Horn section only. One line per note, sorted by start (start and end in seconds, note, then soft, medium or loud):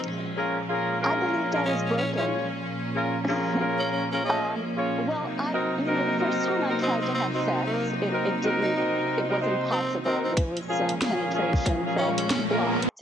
0.37 0.59 C#4 medium
0.37 0.59 F4 medium
0.37 0.59 G#4 medium
0.37 0.59 A#4 loud
0.69 0.98 C#4 medium
0.69 0.98 F4 medium
0.69 0.98 G#4 medium
0.69 0.98 A#4 loud
1.01 1.49 C#4 medium
1.01 1.49 F4 medium
1.01 1.49 G#4 medium
1.01 1.49 A#4 loud
1.53 1.64 C#4 medium
1.53 1.64 F4 medium
1.53 1.64 G#4 medium
1.53 1.64 A#4 medium
1.66 1.97 C#4 medium
1.66 1.97 F4 medium
1.66 1.97 G#4 medium
1.66 1.97 D#5 medium
2.17 2.48 C#4 medium
2.17 2.48 F4 medium
2.17 2.48 G#4 medium
2.17 2.48 C#5 medium
2.95 3.17 C#4 medium
2.95 3.17 F4 medium
2.95 3.17 G#4 medium
2.95 3.17 A#4 loud
3.27 3.56 C#4 medium
3.27 3.56 F4 medium
3.27 3.56 G#4 medium
3.27 3.56 A#4 loud
3.60 4.07 C#4 medium
3.60 4.07 F4 medium
3.60 4.07 G#4 medium
3.60 4.07 A#4 loud
4.11 4.22 C#4 medium
4.11 4.22 F4 medium
4.11 4.22 G#4 medium
4.11 4.22 A#4 loud
4.24 4.55 C#4 medium
4.24 4.55 F4 medium
4.24 4.55 G#4 medium
4.24 4.55 D#5 medium
4.76 5.07 C#4 medium
4.76 5.07 F4 medium
4.76 5.07 G#4 medium
4.76 5.07 C#5 medium
5.53 5.75 C4 medium
5.53 5.75 D#4 medium
5.53 5.75 F#4 medium
5.53 5.75 A#4 loud
5.86 6.14 C4 loud
5.86 6.14 D#4 medium
5.86 6.14 F#4 medium
5.86 6.14 A#4 loud
6.18 6.65 C4 medium
6.18 6.65 D#4 medium
6.18 6.65 F#4 medium
6.18 6.65 A#4 loud
6.69 6.80 C4 medium
6.69 6.80 D#4 medium
6.69 6.80 F#4 medium
6.69 6.80 A#4 loud
6.82 7.13 C4 medium
6.82 7.13 D#4 medium
6.82 7.13 F#4 medium
6.82 7.13 D#5 medium
7.34 7.64 C4 medium
7.34 7.64 D#4 medium
7.34 7.64 F#4 medium
7.34 7.64 C5 medium
8.11 8.33 C4 medium
8.11 8.33 D#4 medium
8.11 8.33 F#4 medium
8.11 8.33 A#4 loud
8.44 8.72 C4 medium
8.44 8.72 D#4 medium
8.44 8.72 F#4 medium
8.44 8.72 A#4 loud
8.76 9.23 C4 loud
8.76 9.23 D#4 medium
8.76 9.23 F#4 medium
8.76 9.23 A#4 loud
9.28 9.38 C4 medium
9.28 9.38 D#4 medium
9.28 9.38 F#4 medium
9.28 9.38 A#4 loud
9.41 9.72 C4 medium
9.41 9.72 D#4 medium
9.41 9.72 F#4 medium
9.41 9.72 C5 medium
10.05 10.36 C4 medium
10.05 10.36 D#4 medium
10.05 10.36 F#4 medium
10.05 10.36 A#4 medium
10.69 10.91 A#3 medium
10.69 10.91 C#4 medium
10.69 10.91 F4 medium
10.69 10.91 G#4 loud
11.01 11.30 A#3 medium
11.01 11.30 C#4 medium
11.01 11.30 F4 medium
11.01 11.30 G#4 loud
11.34 11.81 A#3 loud
11.34 11.81 C#4 medium
11.34 11.81 F4 medium
11.34 11.81 G#4 loud
11.85 11.96 A#3 medium
11.85 11.96 C#4 medium
11.85 11.96 F4 medium
11.85 11.97 G#4 loud
11.99 12.30 A#3 medium
11.99 12.30 C#4 medium
11.99 12.30 F4 medium
11.99 12.30 C#5 medium
12.50 12.81 A#3 medium
12.50 12.81 C#4 medium
12.50 12.81 F4 medium
12.50 12.81 A#4 medium